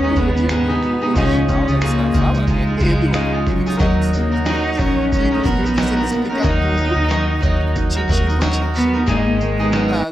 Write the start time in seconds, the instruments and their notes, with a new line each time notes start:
Already playing: fingered electric bass D#2, nylon-string guitar D#3 D#4, grand piano B3 G#4 D#5, cello C#4
0.03 steel-string acoustic guitar G#3 B3 D#4 G#4
0.16 fingered electric bass D#2, steel-string acoustic guitar G#3 B3 D#4 G#4, cello B3, kick, shaker
0.37 shaker
0.49 steel-string acoustic guitar G#2 D#3 G#3 B3 D#4 G#4, cello B3, finger snap, shaker
0.68 steel-string acoustic guitar G#3 B3 D#4 G#4
0.82 nylon-string guitar B3, finger snap, shaker
1.02 steel-string acoustic guitar G#3 B3 D#4 G#4
1.14 fingered electric bass C#2, steel-string acoustic guitar C#3 G#3 D#4 F4 G#4, nylon-string guitar F3, grand piano C#4 F4 D#5, cello C#4, kick, shaker
1.49 nylon-string guitar F3, cello C#4, kick, shaker
1.68 fingered electric bass C#2, steel-string acoustic guitar D#4 F4 G#4, shaker
1.81 steel-string acoustic guitar C#3 G#3 D#4 F4 G#4, cello A#3, finger snap, shaker
2.14 fingered electric bass C#2, nylon-string guitar F3, steel-string acoustic guitar G#3 D#4 F4 G#4, kick, shaker
2.35 cello G#3, shaker
2.47 steel-string acoustic guitar G#3 D#4 F4 G#4, kick, shaker
2.67 steel-string acoustic guitar D#4 F4 G#4
2.80 fingered electric bass C#2, steel-string acoustic guitar G#3 D#4 F4 G#4, kick, shaker
3.12 steel-string acoustic guitar C#3 G#3 D#4 F4 G#4, grand piano C#4 F4 D#5, finger snap, shaker
3.32 steel-string acoustic guitar D#4 F4 G#4
3.47 cello F#3, nylon-string guitar G#3, finger snap, kick, shaker
3.66 steel-string acoustic guitar D#4 F4 G#4, shaker
3.77 fingered electric bass D#2, steel-string acoustic guitar D#3 F#3 D#4 F#4 A#4, grand piano F#4 A#4, kick, shaker
3.81 grand piano D#5
4.13 nylon-string guitar F#3, cello A#3, shaker
4.31 steel-string acoustic guitar D#4 F#4 A#4
4.45 steel-string acoustic guitar D#3 F#3 D#4 F#4 A#4, cello D#4, snare, shaker
4.77 fingered electric bass A#1, steel-string acoustic guitar F#3 D#4 F#4 A#4, cello C#4, kick, shaker
5.12 cello C#4, nylon-string guitar D#4, kick, shaker
5.31 steel-string acoustic guitar D#4 F#4 A#4
5.43 fingered electric bass A#1, steel-string acoustic guitar F#3 D#4 F#4 A#4, cello B3, kick, shaker
5.63 steel-string acoustic guitar D#4 F#4 A#4, shaker
5.76 steel-string acoustic guitar D#3 F#3 D#4 F#4 A#4, snare, shaker
5.97 steel-string acoustic guitar D#4 F#4 A#4
6.11 nylon-string guitar A#3, snare, shaker
6.29 cello C#4, steel-string acoustic guitar D#4 F#4 A#4
6.42 fingered electric bass D#2, steel-string acoustic guitar D#3 F#3 D#4 F#4 A#4, cello D#4, grand piano F#4 A#4, kick, shaker
6.46 grand piano D#5
6.77 nylon-string guitar F#3, shaker
6.95 fingered electric bass D#2, steel-string acoustic guitar D#4 F#4 A#4
7.08 steel-string acoustic guitar D#3 F#3 D#4 F#4 A#4, snare, shaker
7.41 fingered electric bass D#2, steel-string acoustic guitar F#3 D#4 F#4 A#4, kick, shaker
7.76 nylon-string guitar D#4, kick, shaker
7.95 steel-string acoustic guitar D#4 F#4 A#4
8.08 fingered electric bass D#2, steel-string acoustic guitar F#3 D#4 F#4 A#4, nylon-string guitar A#3, kick, shaker
8.27 steel-string acoustic guitar D#4 F#4 A#4, shaker
8.41 steel-string acoustic guitar D#3 F#3 D#4 F#4 A#4, snare, shaker
8.61 steel-string acoustic guitar D#4 F#4 A#4
8.75 cello B3, snare, shaker
8.94 steel-string acoustic guitar D#4 F#4 A#4
9.06 fingered electric bass G#1, steel-string acoustic guitar G#2 D#3 G#3 D#4 G#4, grand piano G#3 G#4, cello A#3, kick, shaker
9.11 grand piano D5
9.17 grand piano D#5
9.40 nylon-string guitar D#3, cello G#3, shaker
9.60 steel-string acoustic guitar G#3 B3 D#4 G#4
9.72 steel-string acoustic guitar G#2 D#3 G#3 B3 D#4 G#4, snare, shaker